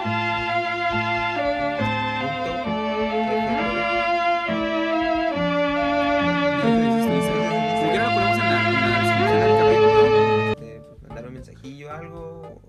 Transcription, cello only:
\new Staff \with { instrumentName = "Cello" } { \clef bass \time 3/4 \key d \minor \tempo 4 = 69 a,4 a,4 a,4 | d,4 d,4 d,4 | f,4 f,4 f,4 | \key f \mixolydian a,2. | }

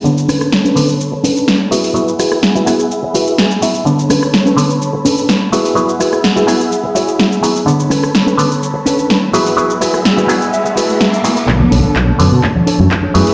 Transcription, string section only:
\new Staff \with { instrumentName = "String section" } { \time 4/4 \key b \dorian \tempo 4 = 126 << { b''1~ | b''1~ | b''1~ | b''1 |
b''1~ | b''1 | a''2.~ a''8 gis''8 | } \\ { <a' cis''>2.~ <a' cis''>8 <gis' e'' fis''>8~ | <gis' e'' fis''>1 | <a' cis''>2.~ <a' cis''>8 <gis' e'' fis''>8~ | <gis' e'' fis''>1 |
<a' cis''>2.~ <a' cis''>8 <gis' e'' fis''>8~ | <gis' e'' fis''>1 | <d cis''>2.~ <d cis''>8 <e' b'>8 | } >> }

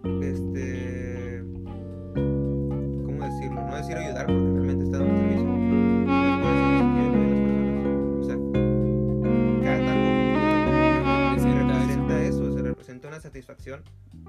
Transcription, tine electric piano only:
<<
  \new Staff \with { instrumentName = "Tine electric piano" } { \time 3/4 \key fis \major \tempo 4 = 85 << { r2. | r4. gis''8 eis''8 dis''8 | r2. | r2. |
r2. | r2. | } \\ { <fis cis' eis' ais'>2. | <gis cis' eis' b'>2. | <fis cis' eis' ais'>4 <fis cis' eis' cis''>4 <fis cis' eis' gis'>4 | <gis cis' eis' b'>4 <gis cis' eis' b'>4 <gis cis' eis' b'>4 |
<gis dis' fis' bis'>4 <gis dis' fis' bis'>4 <gis dis' fis' gis'>4 | <ais cis' fis' cis''>4 <gis cis' eis' b'>4 <gis cis' eis' b'>4 | } >> }
  \new Staff \with { instrumentName = "Tine electric piano" } { \clef bass \time 3/4 \key fis \major <fis,, fis,>2. | <cis, cis>2. | <fis,, fis,>2. | <cis, cis>2. |
<bis,, bis,>2. | <cis, cis>4 <cis, cis>2 | }
>>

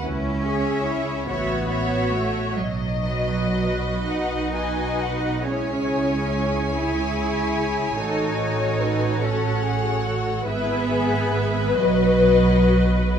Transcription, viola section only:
\new Staff \with { instrumentName = "Viola section" } { \time 6/8 \key b \mixolydian \tempo 4. = 46 << { r8 gis'4 cis''8 cis''4 | r8 b'4. b'4 | gis'2. | a'2. |
b'2. | } \\ { r8 gis'4 fis'8 fis'4 | r8 fis'4. fis'4 | e'2. | fis'2. |
gis'4. fis'4. | } >> }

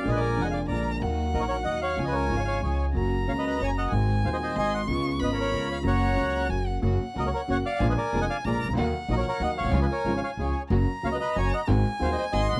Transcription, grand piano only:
\new Staff \with { instrumentName = "Grand piano" } { \clef bass \time 3/4 \key fis \major \tempo 4 = 186 <ais,, ais, d gis ais eis'>4 <eis,, eis, d gis ais eis'>4 <ais,, ais, d gis ais eis'>4 | <dis, dis fis ais fis'>4 <ais,, ais, dis fis ais fis'>4 <dis, dis fis ais fis'>4 | <cis, cis eis gis eis'>4 <gis,, gis, cis eis gis eis'>4 <cis, cis eis gis eis'>4 | <fis, cis fis ais fis'>4 <cis, cis fis ais fis'>4 <fis, cis fis ais fis'>4 |
<gis,, gis, dis gis bis fis'>4 <dis,, dis, dis gis bis fis'>4 <gis,, gis, dis gis bis fis'>4 | <cis, cis gis b eis'>4 <gis,, gis, cis gis b eis'>4 <cis, cis gis b eis'>4 | <fis, cis fis ais fis'>4 <cis, cis fis ais fis'>4 <fis, cis fis ais fis'>4 | <fis, cis fis ais fis'>8 r8 <cis, cis fis ais fis'>8 r8 <fis, cis fis ais fis'>8 r8 |
<ais,, ais, d gis ais eis'>8 r8 <eis,, eis, d gis ais eis'>8 r8 <ais,, ais, d gis ais eis'>8 r32 bis,,32 cis,32 d,32 | <dis, dis fis ais fis'>8 r8 <ais,, ais, dis fis ais fis'>8 r8 <dis, dis fis ais fis'>8 r32 ais,,32 b,,32 bis,,32 | <cis, cis eis gis eis'>8 r8 <gis,, gis, cis eis gis eis'>8 r8 <cis, cis eis gis eis'>8 r8 | <fis, cis fis ais fis'>8 r8 <cis, cis fis ais fis'>8 r8 <fis, cis fis ais fis'>8 r8 |
<gis,, gis, dis gis bis fis'>8 r8 <dis,, dis, dis gis bis fis'>8 r8 <gis,, gis, dis gis bis fis'>8 r32 ais,,32 r16 | }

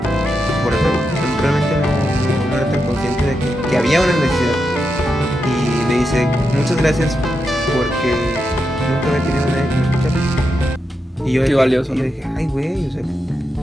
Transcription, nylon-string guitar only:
\new Staff \with { instrumentName = "Nylon-string guitar" } { \time 4/4 \key a \minor \tempo 4 = 134 <e g c' e'>4 <e g c' e'>8 <g c' e'>8 <e g c' e'>8 r8 <e g c' e'>8 <g c' e'>8 | <b, d g b g'>4 <b, d g b g'>8 <g b g'>8 <d g b g'>8 r8 <b, d g b g'>8 <g b g'>8 | <b, d b f'>4 <b, d b f'>8 <d b f'>8 <b, d b f'>8 r8 <b, d b f'>8 <d b f'>8 | <b, e gis b e'>4 <b, e gis b e'>8 <gis b e'>8 <e gis b e'>8 r8 <b, e gis b e'>8 <gis b e'>8 |
<e a c' e'>4 <e a c' e'>8 <a c' e'>8 <e a c' e'>8 r8 <e a c' e'>8 <a c' e'>8 | <c f a c' f'>4 <c f a c' f'>8 <a c' f'>8 <f a c' f'>8 r8 <c f a c' f'>8 <a c' f'>8 | }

